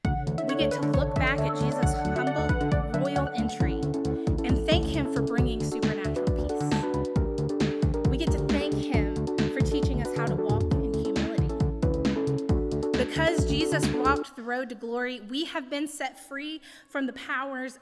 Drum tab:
HH |x-xxx-xxx-xxx-xx|x-xxx-xxx-xxx-xx|x-xxx-xxx-xxx-xx|x-xxx-xxx-xxx-xx|
SD |----------------|----------------|----------------|----o-------o---|
T1 |----------------|----------------|----------------|----------------|
T2 |----------------|----------------|----------------|----------------|
FT |----------------|----------------|----------------|----------------|
BD |o-------o-o-----|o-----o-o-------|o-----o-o-o-----|o-------o-------|

HH |x-xxx-xxx-xxx-xx|x-xxx-xxx-xxx-xx|x-xxx-xxx-xxx-xx|x-xxx-xxx-xxx-xx|
SD |----o-------o---|----o-----------|----o-------o---|----o-------o---|
T1 |----------------|------------o---|----------------|----------------|
T2 |----------------|--------------o-|----------------|----------------|
FT |----------------|---------------o|----------------|----------------|
BD |o-----o-o-o-----|o-----o-o-------|o-----o-o-o-----|o-------o-------|